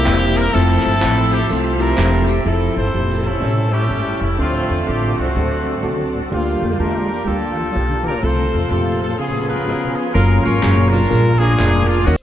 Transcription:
Already playing: C3 G3 A#3 C4 E4 G4 A#4
0.04 E1 A#3 C4 E4 G4 B4, clap, tambourine
0.12 C5
0.36 A#4, tambourine
0.52 F1 F3 A3 C4 E4 A4 C5 E5, tambourine
0.85 G1, tambourine
1.01 A1 F3 A3 C4 E4 A4, clap, tambourine
1.32 G4, tambourine
1.49 C2 A3 C4 E4 F4 A4, tambourine
1.79 A3 C4 E4 F4 G4 A#4, tambourine
1.97 E1 F3 A3 C4 E4 G4, clap, tambourine
2.27 G4, tambourine
2.45 F1 F3 C4 E4 G#4 A4 C5 E5 A5
2.53 A4
2.77 G1 E4 A4 C5
2.93 F1 F3 C4 E4 G4
3.25 C#4 E4 A4
3.40 A1 A2 G3 C#4 E4 G4 A4 C#5 G5
3.72 C#4 E4 G4
3.88 G1 C#4 E4 G4 A4
4.21 F1 E4
4.38 D2 D3 F3 A3 C4 D4 F4 A4 C5 D5 F5
4.70 E2
4.86 A1 C4 D4 F4 G4 A4
5.16 C2 A3 C4 F#4
5.35 D2 D3 F#3 C4 D4 F#4 G#4 A4 F#5
5.42 A4
5.83 C#2 C4 D4 F#4 A4
6.30 D2 D3 A3 A#3 D4 F4 G4 F5 G5
6.36 A#3
6.62 F2
6.79 E2 A#3 D4 F4 G4 A#4 A5
7.26 D2 A#3 D4 F4 G4 A4
7.34 A4
7.75 B1 A#3 D4 F4 G4
8.06 A#4
8.22 C2 C3 F3 A3 C4 F4 A4 C5 F5 A5 C6
8.54 E2
8.70 F2 A3 C4 F4 G4 A4
9.01 A4
9.19 C#3 F3 B3 C#4 F4 G#4 C#5 G#5 B5
9.48 F4 G#4 A#4 B4
9.66 B3 C#4 F4 F#4 A#4
9.73 G#4
9.95 G#4
10.13 F#1 F#3 A#3 C#4 F4 A4 A#4, tambourine
10.22 A#4
10.43 G#1 F4 A#4 C#5, tambourine
10.62 F#1 F#3 A#3 C#4 F4 G#4, clap, tambourine
10.89 D4 F4 A#4, tambourine
11.09 A#1 A#2 A#3 D4 F4 G#4 A#4, tambourine
11.39 A#3 D4 F4 G#4 A#4, tambourine
11.59 F1 A#3 D4 F4 G#4 A#4, clap, tambourine
11.87 F4, tambourine
12.04 D#2 D#3 A#3 C#4 D#4 F#4 A#4, tambourine

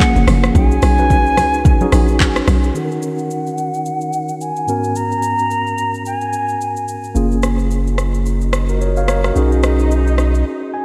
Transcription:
Already playing: F3 A#3 C#4 F4 G#4 F#5
0.00 kick, clap, high conga, shaker
0.16 F#1, shaker
0.27 F#1, cross-stick, open hi-hat, high conga, low conga, shaker
0.43 cross-stick, shaker
0.55 B1 C#4 D#4 F#4 G#4 G#5, kick, shaker
0.71 shaker
0.82 B1, cross-stick, open hi-hat, shaker
0.98 C#4 D#4 F#4 B4, high conga, shaker
1.10 kick, low conga, shaker
1.26 shaker
1.37 C#2, cross-stick, open hi-hat, high conga, low conga, shaker
1.54 shaker
1.65 kick, low conga, shaker
1.81 C#4 D#4 F#4 G#4, high conga, shaker
1.92 A#1, cross-stick, open hi-hat, shaker
2.08 shaker
2.20 kick, clap, high conga, shaker
2.36 cross-stick, shaker
2.48 B1, cross-stick, open hi-hat, high conga, low conga, shaker
2.63 shaker
2.74 D#3 C#4 D#4 F#4 A4 F#5, shaker
2.83 A#4
2.91 shaker
3.02 shaker
3.18 shaker
3.30 shaker
3.47 shaker
3.58 shaker
3.74 shaker
3.86 shaker
4.01 shaker
4.13 shaker
4.28 shaker
4.41 G#5, shaker
4.56 shaker
4.67 G#2 B3 C#4 F#4 A#4, shaker
4.84 shaker
4.95 A#5, shaker
5.12 shaker
5.23 shaker
5.39 shaker
5.51 shaker
5.67 shaker
5.78 shaker
5.94 shaker
6.06 G#5, shaker
6.21 shaker
6.33 shaker
6.49 shaker
6.61 shaker
6.76 shaker
6.88 shaker
7.04 shaker
7.15 F#1 A#3 C#4 F4 G#4, swell, shaker
7.32 shaker
7.43 cross-stick, shaker
7.59 shaker
7.71 shaker
7.87 shaker
7.98 cross-stick, shaker
8.14 shaker
8.26 shaker
8.41 shaker
8.53 cross-stick, shaker
8.69 F#4 A#4, shaker
8.81 A#4 C#5, shaker
8.97 C#5 F5, shaker
9.08 A#4 C#5, cross-stick, shaker
9.24 F#4 A#4, cross-stick, shaker
9.35 B1 C#4 D#4 F#4 G#4, shaker
9.52 shaker
9.63 cross-stick, shaker
9.79 shaker
9.91 shaker
10.07 shaker
10.18 cross-stick, shaker
10.35 shaker
10.74 G#5

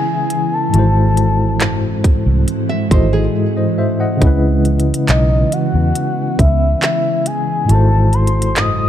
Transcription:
Already playing: C#3 E3 G#3 B3 C#4 E4 B4 G#5
0.30 closed hi-hat
0.54 A5
0.69 G#2 E3 G#3 E4
0.73 G#1 G#3 C4 F#4 A4, closed hi-hat
0.79 C5
1.17 closed hi-hat
1.60 F#1, clap, closed hi-hat
2.04 kick, closed hi-hat
2.26 C2
2.48 closed hi-hat
2.69 E5
2.89 G#1 G#2 G#3 E4 F#4 A4 C5, kick, closed hi-hat
2.94 D#5
3.13 G#4
3.57 C5 D#5
3.78 C5 E5
4.00 D#5 F#5
4.17 C#3 G#3
4.21 C#2 E3 B3 C#4 E4, kick, closed hi-hat
4.27 B4
4.65 closed hi-hat
4.80 closed hi-hat
4.94 closed hi-hat
5.08 B1 D#5, clap, closed hi-hat
5.52 F#5, closed hi-hat
5.74 E2
5.95 closed hi-hat
6.39 C#2 E5, kick, closed hi-hat
6.82 E5, clap, closed hi-hat
7.26 G#5, closed hi-hat
7.65 G#2 G#3 E4
7.69 G#1 C3 F#3 F#4 A4 A5, closed hi-hat
7.74 C5
8.13 C6, closed hi-hat
8.27 closed hi-hat
8.42 closed hi-hat
8.56 F#1 D#6, clap, closed hi-hat

